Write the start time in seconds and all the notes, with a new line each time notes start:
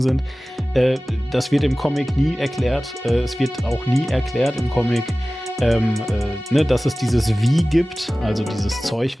0.09 F#4 F#5, kick, closed hi-hat
0.46 closed hi-hat
0.58 kick, closed hi-hat
0.96 closed hi-hat
1.08 kick, closed hi-hat
1.46 closed hi-hat
1.58 kick, closed hi-hat
1.71 closed hi-hat
1.96 closed hi-hat
2.08 kick, closed hi-hat
2.46 closed hi-hat
2.58 kick, closed hi-hat
2.96 closed hi-hat
3.08 kick, closed hi-hat
3.46 closed hi-hat
3.58 kick, closed hi-hat
3.71 closed hi-hat
3.96 closed hi-hat
4.08 kick, closed hi-hat
4.46 closed hi-hat
4.58 kick, closed hi-hat
4.96 closed hi-hat
5.08 kick, closed hi-hat
5.46 closed hi-hat
5.58 kick, closed hi-hat
5.71 closed hi-hat
5.96 closed hi-hat
6.08 kick, closed hi-hat
6.21 closed hi-hat
6.46 closed hi-hat
6.58 kick, closed hi-hat
6.96 closed hi-hat
7.08 kick, closed hi-hat
7.46 closed hi-hat
7.58 kick, closed hi-hat
7.71 closed hi-hat
7.96 closed hi-hat
8.08 F#3 A3 B3 D4 A4 F#5, kick, closed hi-hat
8.21 B3
8.46 F#3 A3 B3 D4 A4, closed hi-hat
8.58 kick, closed hi-hat
8.71 B4
8.84 D3 F#3 A3 B3 C#4 A4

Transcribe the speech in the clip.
sind. Äh, das wird im Comic nie erklärt. Äh, es wird auch nie erklärt im Comic, ähm, äh, ne, dass es dieses Wie gibt, also dieses Zeug,